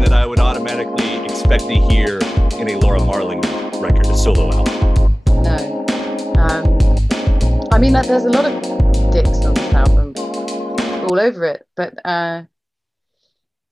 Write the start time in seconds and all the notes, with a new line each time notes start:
Already playing: F#3 A#3 C4 D#4
0.06 G#1, kick, closed hi-hat
0.36 G#3 A#3 C#4 F4, kick, closed hi-hat
0.54 closed hi-hat
0.68 closed hi-hat
0.98 snare, closed hi-hat
1.29 snare, closed hi-hat
1.45 kick
1.59 closed hi-hat
1.75 kick
1.90 kick, closed hi-hat
2.07 closed hi-hat
2.19 G#3 A#3 C#4 F4, snare, closed hi-hat
2.37 kick
2.51 G#3 A#3 C#4 F4, closed hi-hat
2.69 closed hi-hat
2.80 A#1 G#3 C4 D#4 F4, kick, closed hi-hat
2.99 closed hi-hat
3.11 G#3 C4 D#4 F4, closed hi-hat
3.43 snare, closed hi-hat
3.72 G#3 C4 D#4 F4, closed hi-hat
3.90 G#1, kick
4.04 closed hi-hat
4.35 G#3 C4 D#4 F4, kick, closed hi-hat
4.52 closed hi-hat
4.66 snare, closed hi-hat
4.82 kick
4.96 G#1, kick, closed hi-hat
5.26 A#1 G#3 C4 C#4 D#4, kick, closed hi-hat
5.44 closed hi-hat
5.58 closed hi-hat
5.88 snare, closed hi-hat
6.19 closed hi-hat
6.35 A#1, kick
6.49 closed hi-hat
6.65 kick
6.80 G#1, kick, closed hi-hat
6.97 closed hi-hat
7.09 G#3 C4 C#4 D#4, snare, closed hi-hat
7.27 kick
7.40 A#1 G#3 C4 C#4 D#4, closed hi-hat
7.70 A#1 F#3 A#3 C4 D#4, kick, closed hi-hat
7.89 closed hi-hat
8.01 F#3 A#3 C4 D#4, closed hi-hat
8.33 snare, closed hi-hat
8.61 F#3 A#3 C4 D#4, closed hi-hat
8.80 G#1, kick
8.94 closed hi-hat
9.23 F#3 A#3 C4 D#4, kick, closed hi-hat
9.42 closed hi-hat
9.56 snare, closed hi-hat
9.72 kick
9.86 G#1, kick, closed hi-hat
10.15 G#3 A#3 C#4 F4, closed hi-hat
10.34 closed hi-hat
10.48 closed hi-hat
10.78 snare, closed hi-hat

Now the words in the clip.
that I would automatically expect to hear in a Laura Marling record, a solo album. No. Um, I mean, there's a lot of dicks on this album, all over it, but uh,